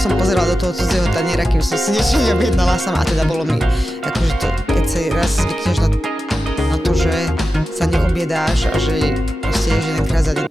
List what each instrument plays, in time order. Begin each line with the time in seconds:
0.09 fm bass G#1, fm electric piano C4 F4 F#4 G#4, clean electric guitar F#4 C5 F5, closed hi-hat
0.17 fm electric piano A#4
0.25 muted clean electric guitar stroke, closed hi-hat
0.37 fm bass G#1, clean electric guitar F#4 C5 F5, kick, closed hi-hat
0.52 muted clean electric guitar stroke, closed hi-hat
0.64 muted clean electric guitar stroke, closed hi-hat
0.79 fm bass G#1, clean electric guitar F#4 C5 F5, closed hi-hat
0.90 fm bass G#2, muted clean electric guitar stroke, kick, snare, clap, closed hi-hat, tambourine
1.06 fm bass G#2, clean electric guitar F#4 C5 F5, closed hi-hat
1.17 clean electric guitar F#4 C5 F5, fm electric piano A#5, closed hi-hat
1.33 fm bass G#1, muted clean electric guitar stroke, closed hi-hat
1.45 fm bass A#1, fm electric piano G#5, kick, closed hi-hat
1.60 muted clean electric guitar stroke, closed hi-hat
1.72 clean electric guitar F#4 C5 F5, fm electric piano G#4 F5 F#5, closed hi-hat
1.87 fm electric piano C5 G#5, muted clean electric guitar stroke, closed hi-hat
1.98 fm bass C2, fm electric piano A#4 F5 F#5, muted clean electric guitar stroke, kick, snare, clap, closed hi-hat, tambourine
2.14 fm electric piano F#4 D#5, clean electric guitar F#4 C5 F5, closed hi-hat
2.25 fm bass D#2, fm electric piano C4 F4 F#4 A#4, clean electric guitar F#4 C5 F5, closed hi-hat
2.41 muted clean electric guitar stroke, closed hi-hat
2.53 muted clean electric guitar stroke, kick, closed hi-hat
2.68 clean electric guitar F#4 C5 F5, closed hi-hat
2.80 clean electric guitar F#4 C5 F5, closed hi-hat
2.95 fm bass D#2, muted clean electric guitar stroke, closed hi-hat
3.06 fm bass D#3, muted clean electric guitar stroke, kick, snare, clap, closed hi-hat, tambourine
3.22 fm bass D#3, muted clean electric guitar stroke, closed hi-hat
3.34 closed hi-hat
3.49 fm bass A#2, muted clean electric guitar stroke, closed hi-hat
3.61 fm bass A#1, clean electric guitar F#4 C5 F5, kick, closed hi-hat
3.76 muted clean electric guitar stroke, closed hi-hat
3.88 muted clean electric guitar stroke, closed hi-hat
4.03 clean electric guitar F#4 C5 F5, closed hi-hat
4.15 fm bass A#1, muted clean electric guitar stroke, kick, snare, clap, closed hi-hat, tambourine
4.30 clean electric guitar F#4 C5 F5, closed hi-hat
4.41 fm bass F1, clean electric guitar F#4 C5 F5, closed hi-hat
4.57 muted clean electric guitar stroke, closed hi-hat
4.68 fm bass F#1, fm electric piano C#4 D#4 G#4 A#4, clean electric guitar G#4 A#4 D#5, kick, closed hi-hat
4.84 muted clean electric guitar stroke, closed hi-hat
4.96 muted clean electric guitar stroke, closed hi-hat
5.11 fm bass F#1, clean electric guitar G#4 A#4 D#5, closed hi-hat
5.22 fm bass F#2, muted clean electric guitar stroke, kick, snare, clap, closed hi-hat, tambourine
5.38 fm bass F#2, clean electric guitar G#4 A#4 D#5, closed hi-hat
5.50 clean electric guitar G#4 A#4 D#5, closed hi-hat
5.65 fm bass F#2, muted clean electric guitar stroke, closed hi-hat
5.77 fm bass G#2, kick, closed hi-hat
5.92 muted clean electric guitar stroke, closed hi-hat
6.04 clean electric guitar G#4 A#4 D#5, closed hi-hat
6.19 muted clean electric guitar stroke, closed hi-hat
6.30 fm bass G#1, muted clean electric guitar stroke, kick, snare, clap, closed hi-hat, tambourine
6.46 clean electric guitar G#4 A#4 D#5, closed hi-hat
6.57 fm bass C#2, fm electric piano C#4 D#4 G#4 A#4, clean electric guitar G#4 A#4 D#5, open hi-hat
6.73 muted clean electric guitar stroke, closed hi-hat
6.84 fm bass D#2, fm electric piano C4 F4 F#4 A#4, muted clean electric guitar stroke, kick, closed hi-hat
7.00 clean electric guitar F#4 C5 F5, closed hi-hat
7.12 clean electric guitar F#4 C5 F5, closed hi-hat
7.27 fm bass D#2, muted clean electric guitar stroke, closed hi-hat
7.39 fm bass D#3, muted clean electric guitar stroke, kick, snare, clap, closed hi-hat, tambourine
7.54 fm bass D#3, muted clean electric guitar stroke, closed hi-hat
7.66 closed hi-hat
7.81 fm bass D#2, muted clean electric guitar stroke, closed hi-hat
7.93 fm bass D#2, clean electric guitar F#4 C5 F5, kick, closed hi-hat
8.08 muted clean electric guitar stroke, closed hi-hat
8.20 muted clean electric guitar stroke, closed hi-hat
8.35 clean electric guitar F#4 C5 F5, closed hi-hat
8.47 fm bass A#1, muted clean electric guitar stroke, kick, snare, clap, closed hi-hat, tambourine
8.62 clean electric guitar F#4 C5 F5, closed hi-hat
8.74 fm bass G#1, fm electric piano C4 F4 F#4 A#4, clean electric guitar F#4 C5 F5, closed hi-hat
8.89 muted clean electric guitar stroke, closed hi-hat
9.01 fm bass G#1, clean electric guitar F#4 C5 F5, kick, closed hi-hat
9.16 muted clean electric guitar stroke, closed hi-hat
9.28 muted clean electric guitar stroke, closed hi-hat
9.43 fm bass G#1, clean electric guitar F#4 C5 F5, closed hi-hat
9.54 fm bass G#2, muted clean electric guitar stroke, kick, snare, clap, closed hi-hat, tambourine
9.70 fm bass G#2, clean electric guitar F#4 C5 F5, closed hi-hat
9.82 clean electric guitar F#4 C5 F5, closed hi-hat
9.97 fm bass G#1, muted clean electric guitar stroke, closed hi-hat
10.09 fm bass A#1, kick, closed hi-hat
10.25 muted clean electric guitar stroke, closed hi-hat
10.36 clean electric guitar F#4 C5 F5, closed hi-hat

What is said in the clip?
som pozerala do toho cudzieho taniera, kým som si niečo neobjednala sama a teda bolo mi, akože to, keď sa raz zvykneš na na to, že sa neobjedáš a že proste ješ jedenkrát za deň,